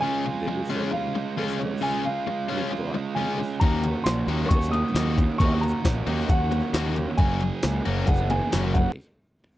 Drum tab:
HH |--------|--------|xxxxxxxx|xxxxxxxx|
TB |--------|--------|--x---x-|--x---x-|
SD |--------|--------|--o---o-|--o---o-|
BD |--------|--------|o---o--o|o-o-o---|

HH |xxxxxxxx|
TB |--x---x-|
SD |--o---o-|
BD |o---o--o|